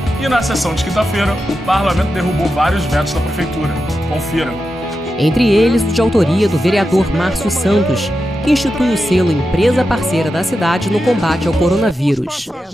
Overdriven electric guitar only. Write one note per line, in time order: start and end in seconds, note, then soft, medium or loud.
0.06 0.30 F#2 medium
0.06 0.30 C#3 medium
0.06 0.31 F#3 loud
0.06 0.31 A3 medium
0.06 0.30 C#4 loud
0.06 0.29 F#4 loud
0.30 0.54 F#3 soft
0.30 0.54 A3 medium
0.30 0.54 C#4 medium
0.30 0.54 F#4 medium
0.54 0.78 F#2 medium
0.54 0.78 C#3 medium
0.54 0.78 F#3 medium
0.54 0.78 A3 medium
0.54 0.78 C#4 medium
0.54 0.76 F#4 medium
0.78 1.00 F#3 medium
0.78 1.01 A3 medium
0.78 1.01 C#4 medium
0.78 1.02 F#4 medium
1.01 1.25 F#3 medium
1.01 1.26 A3 medium
1.01 1.25 C#4 medium
1.01 1.24 F#4 medium
1.25 1.49 F#3 soft
1.25 1.49 A3 medium
1.25 1.49 C#4 medium
1.25 1.49 F#4 medium
1.49 1.73 F#2 medium
1.49 1.73 C#3 loud
1.49 1.73 F#3 loud
1.49 1.73 A3 loud
1.49 1.72 C#4 loud
1.49 1.71 F#4 medium
1.72 1.96 F#3 medium
1.72 1.97 A3 medium
1.72 1.97 C#4 medium
1.72 1.97 F#4 medium
1.97 2.21 D3 medium
1.97 2.21 F#3 medium
1.97 2.21 A3 medium
1.97 2.20 D4 medium
1.97 2.19 F#4 loud
2.20 2.44 A3 medium
2.20 2.44 D4 medium
2.20 2.44 F#4 medium
2.44 2.68 D3 medium
2.44 2.69 F#3 medium
2.44 2.69 A3 medium
2.44 2.67 D4 medium
2.44 2.66 F#4 medium
2.67 2.92 A3 medium
2.67 2.93 D4 medium
2.67 2.92 F#4 medium
2.92 3.16 F#3 medium
2.92 3.17 A3 medium
2.92 3.16 D4 medium
2.92 3.14 F#4 medium
3.15 3.38 A3 soft
3.15 3.39 D4 soft
3.15 3.40 F#4 medium
3.39 3.63 D3 medium
3.39 3.64 F#3 medium
3.39 3.64 A3 medium
3.39 3.63 D4 medium
3.39 3.62 F#4 loud
3.63 3.87 A3 medium
3.63 3.88 D4 medium
3.63 3.87 F#4 medium
3.87 4.11 E3 medium
3.87 4.12 B3 medium
3.87 4.11 E4 medium
3.87 4.09 G#4 medium
4.10 4.35 B3 soft
4.10 4.36 E4 soft
4.10 4.35 G#4 soft
4.35 4.59 E3 soft
4.35 4.60 B3 medium
4.35 4.59 E4 medium
4.35 4.57 G#4 medium
4.58 4.82 B3 soft
4.58 4.82 E4 soft
4.58 4.83 G#4 soft
4.82 5.07 E3 medium
4.82 5.07 B3 medium
4.82 5.07 E4 medium
4.82 5.06 G#4 medium
5.07 5.31 B3 soft
5.07 5.32 E4 soft
5.07 5.31 G#4 soft
5.31 5.55 E3 medium
5.31 5.56 B3 medium
5.31 5.55 E4 medium
5.31 5.54 G#4 medium
5.55 5.78 B3 soft
5.55 5.79 E4 soft
5.55 5.79 G#4 soft
5.79 6.03 E3 medium
5.79 6.03 B3 medium
5.79 6.03 E4 medium
5.79 6.01 G#4 medium
6.02 6.25 B3 soft
6.02 6.27 E4 soft
6.02 6.27 G#4 medium
6.26 6.51 E3 medium
6.26 6.51 B3 medium
6.26 6.51 E4 medium
6.26 6.49 G#4 medium
6.50 6.74 B3 soft
6.50 6.75 E4 medium
6.50 6.75 G#4 medium
6.75 6.99 E3 medium
6.75 6.99 B3 loud
6.75 6.99 E4 medium
6.75 6.98 G#4 loud
6.99 7.22 B3 soft
6.99 7.23 E4 soft
6.99 7.23 G#4 medium
7.22 7.46 E3 medium
7.22 7.47 B3 medium
7.22 7.47 E4 medium
7.22 7.46 G#4 medium
7.47 7.72 B3 soft
7.47 7.72 E4 medium
7.47 7.71 G#4 medium
7.71 7.95 F#2 medium
7.71 7.95 C#3 medium
7.71 7.95 F#3 medium
7.71 7.96 A3 medium
7.71 7.96 C#4 medium
7.71 7.94 A4 medium
7.95 8.18 F#3 soft
7.95 8.19 A3 soft
7.95 8.20 C#4 soft
7.95 8.19 A4 medium
8.19 8.43 F#3 medium
8.19 8.43 A3 medium
8.19 8.43 C#4 medium
8.19 8.42 A4 medium
8.43 8.67 F#3 soft
8.43 8.67 A3 soft
8.43 8.67 C#4 medium
8.43 8.67 A4 medium
8.67 8.91 F#2 medium
8.67 8.91 C#3 medium
8.67 8.91 F#3 medium
8.67 8.91 A3 medium
8.67 8.91 C#4 medium
8.67 8.90 A4 medium
8.91 9.14 F#3 soft
8.91 9.15 A3 soft
8.91 9.15 C#4 soft
8.91 9.15 A4 soft
9.15 9.38 F#3 medium
9.15 9.39 A3 medium
9.15 9.38 C#4 medium
9.15 9.37 A4 medium
9.38 9.63 F#3 soft
9.38 9.63 A3 soft
9.38 9.63 C#4 soft
9.38 9.62 A4 soft
9.63 9.86 F#2 medium
9.63 9.87 C#3 medium
9.63 9.87 F#3 medium
9.63 9.87 A3 medium
9.63 9.86 C#4 medium
9.63 9.85 A4 medium
9.86 10.09 F#3 soft
9.86 10.10 A3 soft
9.86 10.11 C#4 soft
9.86 10.10 A4 soft
10.10 10.34 F#3 medium
10.10 10.35 A3 medium
10.10 10.33 C#4 medium
10.10 10.32 A4 medium
10.34 10.57 F#3 medium
10.34 10.57 A3 medium
10.34 10.57 C#4 soft
10.34 10.58 A4 medium
10.57 10.81 F#2 medium
10.57 10.82 C#3 loud
10.57 10.82 F#3 medium
10.57 10.82 A3 medium
10.57 10.81 C#4 medium
10.57 10.80 A4 loud
10.81 11.03 F#3 soft
10.81 11.04 A3 medium
10.81 11.05 C#4 medium
10.81 11.05 A4 medium
11.05 11.29 F#3 medium
11.05 11.29 A3 medium
11.05 11.30 C#4 medium
11.05 11.28 A4 medium
11.29 11.53 A3 soft
11.29 11.53 C#4 medium
11.29 11.53 A4 medium
11.53 11.77 E3 medium
11.53 11.78 A3 medium
11.53 11.77 C#4 medium
11.53 11.75 A4 medium
11.76 11.91 A3 soft
11.76 11.91 C#4 medium
11.76 11.91 A4 medium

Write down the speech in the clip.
E na sessão de quinta-feira, o parlamento derrubou vários vetos da prefeitura. Confira. Entre eles, o de autoria do vereador Márcio Santos, que institui o selo Empresa Parceira da Cidade no combate ao coronavírus.